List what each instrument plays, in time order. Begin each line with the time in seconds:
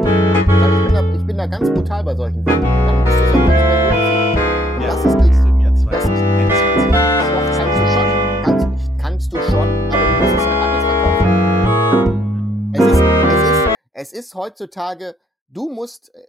0.03 upright bass F#2, saxophone section E3 G#3 C#4 A4
0.34 saxophone section E3 A3 C#4 G#4
0.46 upright bass F#2, saxophone section E3 C#4 G#4 A4
0.89 upright bass F2
1.61 upright piano D#3 G#3 C#4 F#4, muted upright bass stroke
1.76 upright bass E2
2.46 upright piano D#3 G#3 C#4 F#4, saxophone section F#3 B3 C#4 G#4
2.62 upright bass B1, saxophone section C#3 G#3 B3 F#4
3.05 saxophone section F#3 B3 D#4 A#4
3.33 upright piano D3 G3 C4 F4, saxophone section G#3 C#4 F#4 B4
3.47 upright bass D2, saxophone section A3 E4 F4 C5
3.90 upright bass G#2, saxophone section E4 F4 A4 B4
4.34 upright bass C#2, saxophone section F3 B3 D#4 G#4
4.78 saxophone section D#3 G#3 B3 G4
5.04 upright piano D3 G3 C4 E4
5.19 upright bass C2
5.90 saxophone section F3 B3 D4 A4, muted upright bass stroke
6.04 upright bass G2, saxophone section E3 B3 D4 G4
6.47 upright bass C#2, saxophone section G3 D4 E4 B4
6.75 upright piano D3 G3 C4 E4
6.89 upright bass D2, saxophone section D4 A4 C5 F5
7.20 saxophone section F3 C4 D4 A4
7.64 saxophone section G#3 D4 F4 B4
7.76 upright bass G1
8.46 upright piano D3 G3 C4 E4, muted upright bass stroke
8.62 upright bass C2
9.33 saxophone section F3 B3 D4 A4, muted upright bass stroke
9.48 upright bass G1, saxophone section E3 B3 D4 G4
9.92 saxophone section G3 D4 E4 B4
10.05 upright bass B1
10.19 upright bass C2, upright piano F#3 B3 E4 G#4, saxophone section G3 D4 E4 C5
10.34 upright bass C#2, saxophone section G#3 C#4 E4 B4
10.80 saxophone section G#3 C#4 E4 A#4
11.05 upright bass E2
11.20 upright bass F#2, saxophone section E3 A#3 C#4 G#4
11.63 upright bass A2, saxophone section E4 G#4 A#4 C#5
11.92 upright piano G3 C4 F4 A#4
12.06 upright bass G#2
12.78 saxophone section D#3 A#3 C4 G#4, upright piano G3 C4 F4 A#4
12.93 upright bass D#2, saxophone section A#3 D#4 G4 C5
13.22 upright piano G3 C4 F4 G4, saxophone section C4 G4 A#4 D5
13.65 saxophone section A3 E4 G#4 C#5, muted upright bass stroke